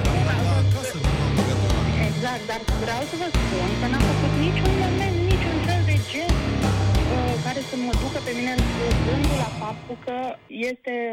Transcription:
<<
  \new Staff \with { instrumentName = "Distorted electric guitar" } { \clef bass \time 4/4 \key ees \lydian \tempo 4 = 92 <c, g, c>8 <c, g,>8 r8 <des, aes, des>8 <c, g,>8 <ees, bes, ees>8 r4 | r4 <bes, f bes>4 <aes, ees aes>4 <c, g, c>8 <c, g,>8 | <c, g, c>8 <c, g,>8 r8 <des, aes, des>8 <c, g,>8 <ees, bes, ees>8 r4 | r4 <bes, f bes>8 <ees, bes, ees>8 r2 | }
  \new Staff \with { instrumentName = "Distorted electric guitar" } { \clef bass \time 4/4 \key ees \lydian <c, g, c>8 <c, g,>8 r8 <des, aes, des>8 <c, g,>8 <ees, bes, ees>8 r4 | r4 <bes, f bes>4 <aes, ees aes>4 <c, g, c>8 <c, g,>8 | <c, g, c>8 <c, g,>8 r8 <des, aes, des>8 <c, g,>8 <ees, bes, ees>8 r4 | r4 <bes, f bes>8 <ees, bes, ees>8 r2 | }
  \new Staff \with { instrumentName = "Overdriven electric guitar" } { \clef bass \time 4/4 \key ees \lydian <c, g, c>8 <c, g,>8 r8 <des, aes, des>8 <c, g,>8 <ees, bes, ees>8 r4 | r4 <bes, f bes>4 <aes, ees aes>4 <c, g, c>8 <c, g,>8 | <c, g, c>8 <c, g,>8 r8 <des, aes, des>8 <c, g,>8 <ees, bes, ees>8 r4 | r4 <bes, f bes>8 <ees, bes, ees>8 r2 | }
  \new Staff \with { instrumentName = "Picked electric bass" } { \clef bass \time 4/4 \key ees \lydian c,,8 c,,8 r8 des,,8 c,,8 ees,,8 r4 | r4 bes,,4 aes,,4 c,,8 c,,8 | c,,8 c,,8 r8 des,,8 c,,8 ees,,8 r4 | r4 bes,,8 ees,,8 r2 | }
  \new DrumStaff \with { instrumentName = "Drums" } \drummode { \time 4/4 <cymc bd>8 cymc8 cymc8 <cymc bd>8 <cymc sn>8 <cymc bd>8 cymc8 cymc8 | <cymc bd>8 cymc8 <cymc bd>8 cymc8 <cymc bd sn>8 cymc8 <cymc bd>8 cymc8 | <cymc bd>8 cymc8 cymc8 <cymc bd>8 <cymc sn>8 <cymc bd>8 cymc8 cymc8 | <cymc bd>8 cymc8 <cymc bd>8 <cymc bd>8 <cymc bd>4 r4 | }
>>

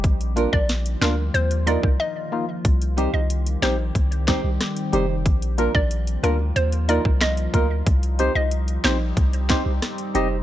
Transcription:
<<
  \new Staff \with { instrumentName = "Synth pluck" } { \time 4/4 \key c \minor \tempo 4 = 92 r8. d''16 r8 bes'16 r16 c''16 r16 d''16 r16 ees''8. r16 | r8. ees''16 r8 c''16 r2 r16 | r8. d''16 r8 bes'16 r16 c''16 r16 d''16 r16 ees''8. r16 | r8. ees''16 r8 c''16 r2 r16 | }
  \new Staff \with { instrumentName = "Nylon-string guitar" } { \time 4/4 \key c \minor r8 <d' f' bes'>8 r8 <d' f' bes'>8 r8 <ees' f' bes'>8 r4 | r8 <ees' g' c''>8 r8 <ees' g' c''>8 r8 <ees' g' c''>8 r8 <ees' g' c''>8 | r8 <d' f' bes'>8 r8 <d' f' bes'>8 r8 <ees' f' bes'>8 r8 <ees' f' bes'>8 | r8 <ees' g' c''>8 r8 <ees' g' c''>8 r8 <ees' g' c''>8 r8 <ees' g' c''>8 | }
  \new Staff \with { instrumentName = "Synth stab" } { \time 4/4 \key c \minor r8 <bes d' f'>8 r8 <bes d' f'>8 r8 <bes ees' f'>8 r8 <bes ees' f'>8 | r8 <g c' ees' g'>8 r8 <g c' ees' g'>8 r8 <g c' ees' g'>8 r8 <g c' ees' g'>8 | r8 <bes d' f' bes'>8 r8 <bes d' f' bes'>8 r8 <bes ees' f' bes'>8 r8 <bes ees' f' bes'>8 | r8 <c' ees' g' c''>8 r8 <c' ees' g' c''>8 r8 <c' ees' g' c''>8 r8 <c' ees' g' ees''>8 | }
  \new Staff \with { instrumentName = "Ambient pad" } { \time 4/4 \key c \minor << { <f bes f'>1 | <g c' g'>1 | <bes f'>1 | <g c' g'>1 | } \\ { r1 | ees1 | r2 ees'2~ | ees'1 | } >> }
  \new Staff \with { instrumentName = "Sub bass" } { \clef bass \time 4/4 \key c \minor bes,,8. bes,,8. d,8 ees,8. c,16 r4 | c,8. c,8. bes,,8 c,8. c,16 r8 f,,8 | bes,,8. bes,,8. d,8 ees,8. c,8. d,8 | c,8. c,8. bes,,8 c,8. c,16 r8 f,,8 | }
  \new DrumStaff \with { instrumentName = "Drums" } \drummode { \time 4/4 <hh bd>16 hh16 hh16 bd16 <hh sn>16 hh16 <hc hh sn>8 hh16 hh16 hh16 bd16 r4 | <hh bd>16 hh16 hh8 hh16 hh16 <hc hh sn>8 <hh bd>16 hh16 <hc hh bd sn>8 <hh ss sn>16 hh16 hh8 | <hh bd>16 hh16 hh16 bd16 hh16 hh16 hh8 hh16 hh16 hh16 bd16 <hc hh ss sn>16 hh16 <hh bd>8 | <hh bd>16 hh16 hh8 hh16 hh16 <hc hh sn>8 <hh bd>16 hh16 <hc hh bd sn>8 <hh ss sn>16 hh16 hh8 | }
>>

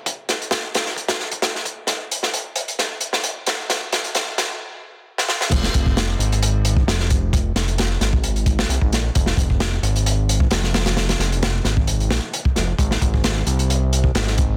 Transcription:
<<
  \new Staff \with { instrumentName = "Analog synth bass" } { \clef bass \time 4/4 \key f \minor \tempo 4 = 132 r1 | r1 | r1 | f,,8 f,,4 aes,,4. f,,4~ |
f,,8 f,,4 aes,,4. c,16 aes,,16 bes,,8 | f,,8 f,,4 aes,,4. f,,4~ | f,,8 f,,4 aes,,4 bes,,16 r8. f,,8 | aes,,8 aes,,4 c,4. aes,,4 | }
  \new DrumStaff \with { instrumentName = "Drums" } \drummode { \time 4/4 <hh bd>8 <hh sn>16 hh16 <hh sn>8 <hh sn>16 sn16 <hh bd>16 <hh sn>16 sn16 <hh bd>16 <hh sn>16 sn16 <hh bd>8 | <hh sn>8 hh16 sn16 hh8 hh16 hh16 <hh sn>8 hh16 sn16 hh8 <hh sn>8 | <hh sn>8 <hh sn>16 hh16 <hh sn>8 <hh sn>8 r4 r16 sn16 sn16 sn16 | <cymc hh bd>16 sn16 <hh bd>16 bd16 <hh sn>8 hh16 hh16 hh8 hh16 bd16 <hh sn>16 sn16 <hh bd>8 |
<hh bd>8 <hh sn>16 hh16 <hh sn>8 <hh sn>16 bd16 hh16 hh16 <hh bd>16 sn16 hh16 bd16 <hh sn>8 | <hh bd>16 sn16 <hh bd>16 bd16 <hh sn>8 hh16 hh16 hh8 hh16 bd16 <hh sn>16 sn16 <hh sn>16 <hh sn>16 | <hh sn>16 <hh sn>16 <hh sn>16 hh16 <hh sn>8 <hh sn>16 bd16 hh16 hh16 <hh sn>8 hh16 bd16 <hh sn>8 | <hh bd>16 sn16 <hh bd>16 bd16 <hh sn>8 hh16 hh16 hh8 hh16 bd16 <hh sn>16 sn16 <hh bd>8 | }
>>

